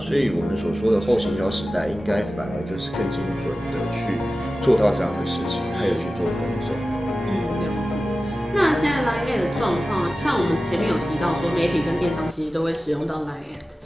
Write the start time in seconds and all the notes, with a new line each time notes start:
Already playing: D#2 D#3 G#3 A#3 D#4 G#4
0.20 D#2
0.41 D#2 G#3 A#3 D#4 F4
1.24 D#2 G#3 A#3 D#4 F4
1.67 G#5
2.08 F3 G#3 A#3 D#4 G#4 F5
2.52 D#5
2.74 C#3
2.93 A#1 A#2 F3 A#3 C#4 F4 A#4 C#5 F5 C#6
3.57 A#1 C#3
3.77 A#2 F3 A#3 C#4 F4 C#5
4.19 C#2 F3 A#3 C#4 F4 A#4
4.41 C3
4.60 C#3 F3 A#3 C#4 F4 A#4
5.02 F2 G4 G5
5.25 C3
5.44 A#2 F3 A#3 C#4 F4 A#4
6.01 C3
6.09 A#2
6.26 G#1 G#2 G#3 A#3 C4 D#4 G#4 D#5 G#5 C6
6.70 C3
6.88 G#1
7.08 A#2 G#3 A#3 C4 D#4 G#4
7.49 C2 G#2 G#3 A#3 C4 D#4 G#4
7.91 G#3 A#3 C4 D#4 G#4
8.32 A#2
8.73 D#3 G#3 A#3 C4 D#4 G#4
9.35 C#3
9.54 G1 G2 G3 A#3 C#4 D#4 G4 A#4 G5 A#5 C#6
10.17 G1 C#3
10.37 A#2 G3 A#3 C#4 D#4 G4
10.78 A#1 G3 A#3 C#4 D#4 F4 A#4 A#5
11.01 C#3
11.19 G3 A#3 C#4 D#4 A#4
11.62 A#1
12.03 D#3 G3 A#3 C#4 D#4 F4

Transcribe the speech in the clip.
所以我们所说的后行销时代，应该反而就是更精准的去做到这样的事情，还有去做分众。嗯，了解。那现在 LINE@ 的状况，像我们前面有提到说，媒体跟电商其实都会使用到 LINE@。